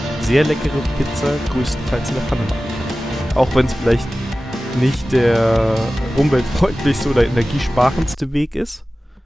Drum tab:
RD |--x-x-x-x-x-x-x-|x-x-x-x-x-x-x---|x-x-x-x-x-x-x-x-|x-x-x-x-x-x-x-x-|
SD |--o-o------oo---|--o-o-------o-o-|----o-------o--o|----o-------o--o|
FT |----------------|---------------o|----------------|----------------|
BD |--o---o-o-----o-|o-o---o-o-------|o-----o---o-----|o-----o---o-----|

RD |x-x-x-x-x-x-x-x-|
SD |----o-------o---|
FT |----------------|
BD |o-----o---o---o-|